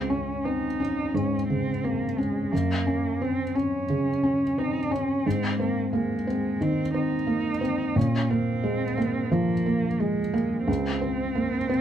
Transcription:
Already playing: felt piano C#2, cello C4
0.09 cello C#4, felt piano C#4
0.44 felt piano C4, cello D#4
0.80 felt piano C#4
1.14 felt piano G#2, cello C#4
1.49 felt piano C#3, cello C4
1.84 cello A#3, felt piano C4
2.18 cello G#3, felt piano C#4
2.52 felt piano F#2, cello A#3
2.87 felt piano C#4
3.22 felt piano C4, cello C4
3.55 felt piano C#4, cello C#4
3.90 felt piano C#3
4.23 felt piano C#4
4.58 felt piano C4, cello D#4
4.91 felt piano C#4, cello C#4
5.26 felt piano G#2, cello C4
5.60 cello A#3, felt piano C4
5.93 cello G#3, felt piano A#3
6.27 felt piano C4
6.61 felt piano D#3, cello C4
6.94 felt piano C4, cello D#4
7.27 felt piano A#3
7.61 felt piano C4
7.96 felt piano A#2, cello C#4
8.30 felt piano A#3, cello C4
8.64 felt piano G#3
8.97 felt piano A#3
9.32 felt piano F3, cello A#3
9.66 felt piano A#3
10.00 felt piano G#3, cello G#3
10.34 felt piano A#3
10.67 felt piano C#2, cello C4
11.01 felt piano C4
11.35 felt piano A#3
11.69 felt piano C4

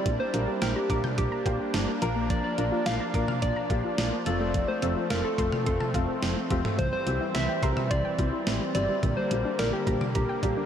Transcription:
Already playing: analog synth pad G3, soft synth lead D5
0.06 fm bass A#1, synth arpeggio sound G3, analog synth pad A#3 D4, kick, closed hi-hat
0.20 synth arpeggio sound A#3, soft synth lead C5
0.34 fm bass A#1, grand piano A#3 D4 G4 A#4, synth arpeggio sound D4, closed hi-hat
0.48 synth arpeggio sound G4
0.62 fm bass A#1, soft synth lead A#4, synth arpeggio sound G5, snare, closed hi-hat
0.76 soft synth lead G4, synth arpeggio sound A#5
0.90 fm bass A#1, grand piano A#3 D4 G4 A#4, synth arpeggio sound D6, kick, closed hi-hat
1.04 synth arpeggio sound G6, mid tom
1.18 fm bass A#1, soft synth lead G4, synth arpeggio sound D6, kick, closed hi-hat
1.32 synth arpeggio sound A#5
1.46 fm bass A#1, grand piano A#3 D4 G4 C5, synth arpeggio sound G5, kick, closed hi-hat
1.60 synth arpeggio sound G4
1.74 fm bass G1, synth arpeggio sound D4, snare, closed hi-hat
1.88 synth arpeggio sound A#3
2.02 fm bass A#1, synth arpeggio sound F3, analog synth pad F3, grand piano A#3 D4 F4 A#4, closed hi-hat
2.16 synth arpeggio sound A#3
2.30 synth arpeggio sound F3, soft synth lead D5, kick, closed hi-hat
2.44 synth arpeggio sound A#3, soft synth lead D5
2.58 fm bass A#1, grand piano A#3 D4 F4 A#4, synth arpeggio sound D4, closed hi-hat
2.72 synth arpeggio sound F4
2.86 fm bass A#1, synth arpeggio sound F5, soft synth lead F5, snare, closed hi-hat
3.00 synth arpeggio sound A#5
3.14 fm bass A#1, grand piano A#3 D4 F4 A#4, synth arpeggio sound D6, kick, closed hi-hat
3.28 synth arpeggio sound F6, mid tom
3.42 fm bass A#1, soft synth lead D5, synth arpeggio sound D6, kick, closed hi-hat
3.56 synth arpeggio sound A#5
3.70 fm bass A#1, grand piano A#3 D4 F4 G4, synth arpeggio sound F5, kick, closed hi-hat
3.84 synth arpeggio sound F4
3.98 fm bass A#1, synth arpeggio sound D4, snare, closed hi-hat
4.12 synth arpeggio sound A#3
4.26 fm bass F1, synth arpeggio sound F3, grand piano A3 C4 F4 A4, analog synth pad A3 C4, soft synth lead D5, closed hi-hat
4.40 synth arpeggio sound A3
4.54 synth arpeggio sound F3, kick, closed hi-hat
4.68 synth arpeggio sound A3, soft synth lead C5
4.82 fm bass F1, grand piano A3 C4 F4 A4, synth arpeggio sound C4, closed hi-hat
4.96 synth arpeggio sound F4
5.10 fm bass F1, soft synth lead A#4, synth arpeggio sound F5, snare, closed hi-hat
5.24 soft synth lead A4, synth arpeggio sound A5
5.38 fm bass F1, grand piano A3 C4 F4 A4, synth arpeggio sound C6, kick, closed hi-hat
5.52 synth arpeggio sound F6, mid tom
5.66 fm bass F1, soft synth lead A4, synth arpeggio sound C6, kick, closed hi-hat
5.80 synth arpeggio sound A5, mid tom
5.94 fm bass F1, grand piano A3 C4 F4 A4, synth arpeggio sound F5, kick, closed hi-hat
6.09 synth arpeggio sound F4
6.23 fm bass F1, synth arpeggio sound C4, snare, closed hi-hat
6.37 synth arpeggio sound A3
6.50 fm bass E1, synth arpeggio sound F3, grand piano A3 C4 F4 G4, kick, closed hi-hat
6.65 grand piano A3 C4 F4 A4, synth arpeggio sound A3, mid tom
6.79 fm bass C2, synth arpeggio sound E3, analog synth pad E3 G3, soft synth lead C5, kick, closed hi-hat
6.93 synth arpeggio sound G3, soft synth lead C5
7.07 fm bass C2, grand piano G3 C4 E4 G4, synth arpeggio sound C4, closed hi-hat
7.21 synth arpeggio sound E4
7.35 fm bass C2, soft synth lead E5, synth arpeggio sound E5, snare, closed hi-hat
7.49 synth arpeggio sound G5
7.63 fm bass C2, grand piano G3 C4 E4 A#4, synth arpeggio sound C6, kick, closed hi-hat
7.77 synth arpeggio sound E6, mid tom
7.91 fm bass C2, soft synth lead D5, synth arpeggio sound C6, kick, closed hi-hat
8.05 synth arpeggio sound G5
8.19 fm bass C2, grand piano G3 C4 E4 G4, synth arpeggio sound E5, kick, closed hi-hat
8.33 synth arpeggio sound E4
8.47 fm bass A1, synth arpeggio sound C4, snare, closed hi-hat
8.61 synth arpeggio sound G3
8.75 fm bass G1, synth arpeggio sound E3, grand piano G3 C4 E4 G4, soft synth lead D5, closed hi-hat
8.89 synth arpeggio sound G3, grand piano G3 C4 E4 G4
9.03 fm bass A#1, synth arpeggio sound D3, analog synth pad D3 A#3, kick, closed hi-hat
9.17 synth arpeggio sound G3, soft synth lead C5
9.31 fm bass A#1, grand piano G3 A#3 D4 G4, synth arpeggio sound A#3, closed hi-hat
9.45 synth arpeggio sound D4
9.59 fm bass A#1, soft synth lead A#4, synth arpeggio sound D5, snare, closed hi-hat
9.73 soft synth lead G4, synth arpeggio sound G5
9.87 fm bass A#1, grand piano G3 A#3 D4 G4, synth arpeggio sound A#5, kick, closed hi-hat
10.01 synth arpeggio sound D6, mid tom
10.15 fm bass A#1, soft synth lead G4, synth arpeggio sound A#5, kick, closed hi-hat
10.29 synth arpeggio sound G5
10.43 fm bass A#1, grand piano G3 A#3 D4 G4, synth arpeggio sound D5, kick, closed hi-hat
10.57 synth arpeggio sound D4

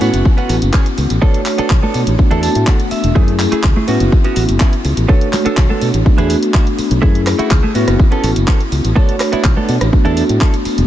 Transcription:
0.00 fingered electric bass A2, tine electric piano B3 C#4 E4 F#4, clean electric guitar B3 C#4 F#4, open hi-hat, tambourine
0.13 fingered electric bass F#1, closed hi-hat, tambourine
0.25 kick, tambourine
0.37 clean electric guitar B3 C#4 F#4, closed hi-hat, tambourine
0.49 fingered electric bass A1, open hi-hat, tambourine
0.62 fingered electric bass F#1, closed hi-hat, tambourine
0.73 clean electric guitar B3 C#4 G#4, kick, clap, tambourine
0.86 closed hi-hat, tambourine
0.97 fingered electric bass C#2, muted clean electric guitar stroke, open hi-hat, tambourine
1.10 fingered electric bass A1, closed hi-hat, tambourine
1.21 tine electric piano A3 D4 F#4 C#5, clean electric guitar B3 D4 A4, kick, tambourine
1.34 closed hi-hat
1.46 clap, open hi-hat, tambourine
1.58 clean electric guitar B3 D4 A4, muted fingered electric bass stroke, closed hi-hat, tambourine
1.70 fingered electric bass B1, kick, clap
1.82 clean electric guitar B3 D4 A4, high conga
1.94 fingered electric bass B2, open hi-hat, tambourine
2.07 fingered electric bass A1, closed hi-hat, tambourine
2.18 tine electric piano B3 D4 F#4, muted clean electric guitar stroke, kick, tambourine
2.31 fingered electric bass E2, clean electric guitar D4 E4 A4, closed hi-hat, tambourine
2.43 clean electric guitar A5, open hi-hat, tambourine
2.55 fingered electric bass A2, closed hi-hat, tambourine
2.67 clean electric guitar D4 E4 A4 F#5, kick, clap, tambourine
2.79 closed hi-hat, tambourine
2.91 clean electric guitar E5, muted clean electric guitar stroke, muted fingered electric bass stroke, open hi-hat, tambourine
3.03 fingered electric bass E1, closed hi-hat, tambourine
3.15 fingered electric bass F#2, tine electric piano A3 C#4 E4 G#4, clean electric guitar A3 E4 G#4, kick, tambourine
3.28 closed hi-hat
3.39 clap, open hi-hat, tambourine
3.51 clean electric guitar A3 E4 G#4, muted fingered electric bass stroke, closed hi-hat, tambourine
3.63 fingered electric bass C#2, kick, clap
3.76 clean electric guitar A3 E4 G#4, high conga
3.87 fingered electric bass A2, tine electric piano B3 C#4 E4 F#4, clean electric guitar B3 C#4 F#4, open hi-hat, tambourine
4.00 fingered electric bass F#1, closed hi-hat, tambourine
4.12 kick, tambourine
4.24 clean electric guitar B3 C#4 F#4, closed hi-hat, tambourine
4.36 fingered electric bass A1, open hi-hat, tambourine
4.49 fingered electric bass F#1, closed hi-hat, tambourine
4.60 clean electric guitar B3 C#4 E4, kick, clap, tambourine
4.73 closed hi-hat, tambourine
4.84 fingered electric bass C#2, muted clean electric guitar stroke, open hi-hat, tambourine
4.97 fingered electric bass A1, closed hi-hat, tambourine
5.08 tine electric piano A3 D4 F#4 C#5, clean electric guitar B3 D4 A4, kick, tambourine
5.21 closed hi-hat
5.33 clap, open hi-hat, tambourine, high conga
5.45 clean electric guitar B3 D4 A4, muted fingered electric bass stroke, closed hi-hat, tambourine
5.57 fingered electric bass B1, kick, clap, tambourine
5.69 clean electric guitar B3 D4 A4, high conga
5.82 fingered electric bass B2, open hi-hat, tambourine
5.94 fingered electric bass A1, closed hi-hat, tambourine
6.05 tine electric piano A3 B3 D4 F#4, muted clean electric guitar stroke, kick, tambourine
6.18 fingered electric bass E2, clean electric guitar D4 E4 G#4, closed hi-hat, tambourine
6.30 open hi-hat, tambourine
6.43 closed hi-hat, tambourine
6.54 clean electric guitar D4 E4 F#4, kick, clap, tambourine
6.67 closed hi-hat, tambourine
6.78 muted clean electric guitar stroke, muted fingered electric bass stroke, open hi-hat, tambourine
6.91 fingered electric bass B1, closed hi-hat, tambourine
7.02 fingered electric bass F#2, clean electric guitar A3 E4 G#4, tine electric piano A3 C#4 E4 G#4, kick
7.15 closed hi-hat
7.27 cross-stick, clap, open hi-hat, tambourine
7.38 clean electric guitar A3 E4 F#4, muted fingered electric bass stroke, closed hi-hat, tambourine
7.51 fingered electric bass C#2, kick, clap
7.63 clean electric guitar A3 E4 G#4, high conga
7.74 fingered electric bass A2, tine electric piano B3 C#4 E4 F#4, clean electric guitar B3 C#4 F#4, open hi-hat, tambourine
7.88 fingered electric bass F#1, cross-stick, closed hi-hat, tambourine
8.00 kick, tambourine
8.11 clean electric guitar B3 C#4 A4, closed hi-hat, tambourine
8.24 fingered electric bass A1, open hi-hat, tambourine
8.36 fingered electric bass F#1, closed hi-hat, tambourine
8.47 clean electric guitar B3 C#4 A4, kick, clap
8.60 closed hi-hat, tambourine
8.72 fingered electric bass C#2, muted clean electric guitar stroke, open hi-hat, tambourine
8.84 fingered electric bass A1, closed hi-hat, tambourine
8.95 tine electric piano A3 D4 F#4 C#5, clean electric guitar B3 D4 A4, kick, tambourine
9.09 closed hi-hat
9.20 cross-stick, clap, open hi-hat, tambourine
9.32 clean electric guitar B3 D4 E4, muted fingered electric bass stroke, closed hi-hat, tambourine
9.44 fingered electric bass B1, kick, clap
9.56 clean electric guitar B3 D4 A4, high conga
9.68 fingered electric bass B2, open hi-hat, tambourine
9.81 fingered electric bass A1, cross-stick, closed hi-hat, tambourine
9.92 tine electric piano A3 B3 D4 F#4, muted clean electric guitar stroke, kick, tambourine
10.05 fingered electric bass E2, clean electric guitar D4 E4 A4, closed hi-hat, tambourine
10.17 open hi-hat, tambourine
10.29 fingered electric bass A2, closed hi-hat, tambourine
10.41 clean electric guitar D4 E4 A4, kick, clap
10.54 closed hi-hat, tambourine
10.65 muted clean electric guitar stroke, muted fingered electric bass stroke, open hi-hat, tambourine
10.78 fingered electric bass E1, closed hi-hat, tambourine

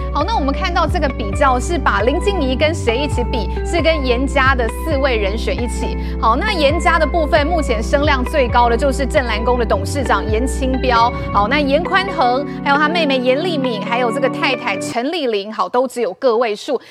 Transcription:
Already playing: 808-style bass B1, ambient pad D3 F#3 B3 C#4 F#4, clean electric guitar C#5, downlifter
0.21 808-style bass B1, ambient pad A2 D3 G3 D4 G4, clean electric guitar D5
0.88 808-style bass B1
1.10 clean electric guitar C#5
1.33 808-style bass B1, clean electric guitar D5
2.00 808-style bass B1, clean electric guitar B4
2.56 808-style bass F#2
2.84 808-style bass B1
2.89 clean electric guitar A4
3.12 808-style bass B1
3.56 clean electric guitar G4
3.78 808-style bass B1, ambient pad E3 G3 C4 E4 G4, clean electric guitar C5
4.46 808-style bass B1
4.69 clean electric guitar B4
4.91 808-style bass B1, clean electric guitar C5
5.58 808-style bass B1, ambient pad A4, clean electric guitar A4
6.48 clean electric guitar B4
6.70 808-style bass B1, clean electric guitar C5
7.37 808-style bass B1, ambient pad B2 E3 E4 G4, clean electric guitar C#5
8.04 808-style bass B1
8.26 clean electric guitar B4
8.49 808-style bass B1, clean electric guitar C#5
9.16 808-style bass B1, ambient pad D4, clean electric guitar B4
9.72 808-style bass F#2
10.00 808-style bass B1
10.06 clean electric guitar A4
10.28 808-style bass B1
10.74 clean electric guitar G4
10.96 ambient pad D3 F#3 B3 C#4 F#4, clean electric guitar C#5, impact
11.85 clean electric guitar B4
12.08 clean electric guitar C#5
12.75 ambient pad D4, clean electric guitar A4
13.64 clean electric guitar B4
13.86 clean electric guitar C#5
14.54 ambient pad A2 G3 G4, clean electric guitar D5

